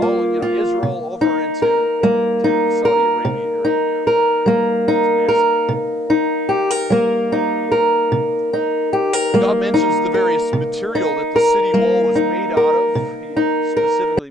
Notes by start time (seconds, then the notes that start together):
Already playing: G3 F4
0.02 A#3
0.42 F4
0.83 C3
1.21 D#4
1.62 A#4
2.03 G3 A#3
2.44 D#4
2.85 A#4
3.25 C3
3.65 D#4
4.07 A#4
4.46 G3 A#3
4.88 D#4
5.28 A#4
5.69 C3
6.10 D#4
6.49 G4
6.71 A#4
6.90 G3 A#3
7.32 D#4
7.72 A#4
8.12 C3
8.53 D#4
8.93 G4
9.13 A#4
9.34 G3 A#3
9.74 D#4
10.14 A#4
10.53 C3
10.95 D#4
11.36 A#4
11.74 G3 A#3
12.15 D#4
12.57 A#4
12.95 C3
13.36 D#4
13.77 A#4